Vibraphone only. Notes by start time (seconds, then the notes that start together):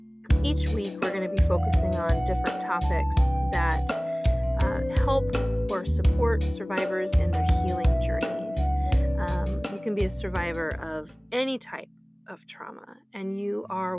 1.06 D5
1.54 F5
1.58 F#5
1.77 E5
2.12 F#5
2.84 A5
3.19 G5
3.72 F#5
3.90 E5
4.62 C5
4.98 B4
6.78 D5
7.33 F#5
7.86 E5
8.59 F#5
8.86 C#5
8.96 D5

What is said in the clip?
each week, we're going to be focusing on different topics that uh, help or support survivors in their healing journeys. Um, you can be a survivor of any type of trauma, and you are